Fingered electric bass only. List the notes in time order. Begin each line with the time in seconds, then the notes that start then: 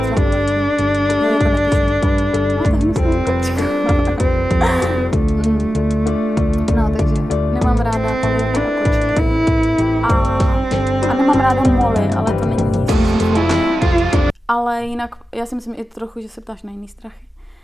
Already playing: A1
0.16 G1
0.79 G1
1.41 G1
1.72 G1
2.03 G2
2.34 G1
2.65 G1
2.96 F1
3.26 F1
3.89 F1
4.20 F1
4.51 F2
4.82 F1
5.13 D2
5.75 D2
6.37 D2
6.68 D2
6.99 D3
7.30 D2
7.61 A1
8.23 A1
8.85 A1
9.16 A1
9.47 A2
9.78 A1
10.10 G1
10.72 G1
11.34 G1
11.65 G1
11.96 G2
12.27 G1
12.58 G1
12.89 F1
13.20 F1
13.82 F1
14.13 F1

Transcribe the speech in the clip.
třeba volajkuju. Jo, hmm. jako nepíšu. Máte hnusnou kočku. mm. No, takže nemám ráda pavouky a kočky a, a nemám ráda moly, ale to není, si myslím, fobie. Ale jinak, já si myslím i trochu, že se ptáš na jiný strachy.